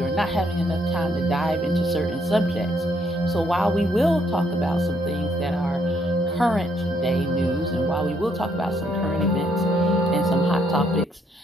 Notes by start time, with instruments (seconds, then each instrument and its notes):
Already playing: synth drone F2 F3, ambient pad C5
7.41 synth drone F2 G3, ambient pad A#4
8.81 bass clarinet G3
9.27 bass clarinet F3
10.67 bass clarinet E3